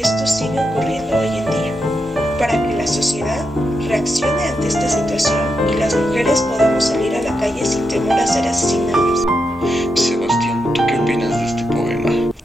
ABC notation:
X:1
M:3/4
L:1/8
Q:1/4=175
K:Am
V:1 name="Grand piano"
e3 g f2 | e2 d2 c2 | d2 f4- | f6 |
d3 f e2 | d2 c2 B2 | c2 e4- | e4- e g |
[K:Bblyd] f4 d'2 | c'6 | b3 g3 | f4 z2 |]
V:2 name="Grand piano"
A,,2 [E,CA]2 [E,CA]2 | A,,2 [E,CA]2 [E,CA]2 | D,,2 [D,B,F]2 [D,B,F]2 | D,,2 [D,B,F]2 [D,B,F]2 |
D,,2 [D,^G,E]2 [D,G,E]2 | D,,2 [D,^G,E]2 [D,G,E]2 | C,,2 [C,A,E]2 [C,A,E]2 | C,,2 [C,A,E]2 [C,A,E]2 |
[K:Bblyd] F,,2 [C,A,F]2 [C,A,F]2 | F,,2 [C,A,F]2 [C,A,F]2 | B,,2 [D,B,F]2 [D,B,F]2 | B,,2 [D,B,F]2 [D,B,F]2 |]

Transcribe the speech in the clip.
esto sigue ocurriendo hoy en día, para que la sociedad reaccione ante esta situación y las mujeres podamos salir a la calle sin temor a ser asesinadas. Sebastián, ¿tú qué opinas de este poema?